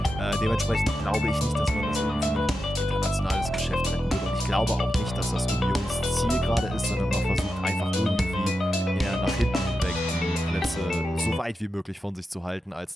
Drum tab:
CC |------------|------------|------------|------------|
HH |x-x-x-x-x-x-|x-x-x-x-x-x-|x-x-x-x-x-x-|x-x-x-x-x-x-|
SD |------o-----|------o-----|------o-----|------o-----|
BD |o-----o-----|o-----o-----|o-----o-----|o-----o-----|

CC |------------|------------|x-----------|
HH |x-x-x-x-x-x-|x-x-x-------|--x-x-x-x-x-|
SD |------o-----|------o-o-o-|------o-----|
BD |o-----o-----|o-----o--o--|o-----o-----|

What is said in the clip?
Äh, dementsprechend glaube ich nicht, dass man das irgendwie noch in internationales Geschäft retten würde. Und ich glaube auch nicht, dass das Unionsziel gerade ist, sondern man versucht einfach irgendwie eher nach hinten hinweg die Plätze so weit wie möglich von sich zu halten, als